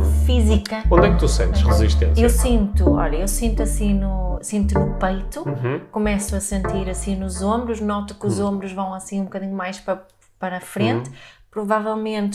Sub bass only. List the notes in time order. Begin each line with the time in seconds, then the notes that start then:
Already playing: D2
0.84 A1
1.08 A1
1.55 D2
2.26 A1
2.50 G1
2.73 D2
2.97 D1
3.44 G1
4.63 D2
4.86 D1
6.04 G1
6.28 D2
6.51 A1
6.75 A1
7.22 D2
8.40 A1
8.64 A1
9.82 D2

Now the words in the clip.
Hum. física. Onde é que tu sentes É. resistência? Eu sinto, olha, eu sinto assim no, sinto no peito, Uhum. começo a sentir assim nos ombros, noto que os Hum. ombros vão assim um bocadinho mais para, para a frente. Provavelmente